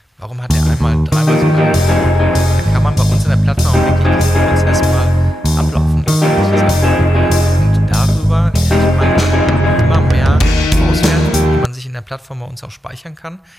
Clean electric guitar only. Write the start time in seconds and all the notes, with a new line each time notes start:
0.66 muted clean electric guitar stroke
1.12 muted clean electric guitar stroke
1.27 F3 A#3 D#4 G4
1.57 F3 A#3 D#4 G4
1.73 muted clean electric guitar stroke
1.88 F3 C4 D#4 G#4
2.19 F3 C4 D#4 G#4
2.50 muted clean electric guitar stroke
3.12 muted clean electric guitar stroke
3.58 muted clean electric guitar stroke
3.73 G#3 C4 D#4 G4
4.05 F3 C4 D#4 G#4
4.20 muted clean electric guitar stroke
4.35 F3 C4 D#4 G#4
4.66 F3 C4 D#4 G#4
4.98 muted clean electric guitar stroke
5.60 muted clean electric guitar stroke
6.06 muted clean electric guitar stroke
6.22 F3 A#3 D#4 G4
6.52 F3 A#3 D#4 G4
6.68 muted clean electric guitar stroke
6.82 F3 C4 D#4 G#4
7.15 F3 C4 D#4 G#4
7.47 muted clean electric guitar stroke
8.09 muted clean electric guitar stroke
8.55 muted clean electric guitar stroke
8.71 G#3 C4 D#4 G4
9.01 F3 C4 D#4 G#4
9.17 muted clean electric guitar stroke
9.33 F3 C4 D#4 G#4
9.64 F3 C4 D#4 G#4
9.95 muted clean electric guitar stroke
10.42 D#3
10.72 F3
11.03 A#3
11.34 G4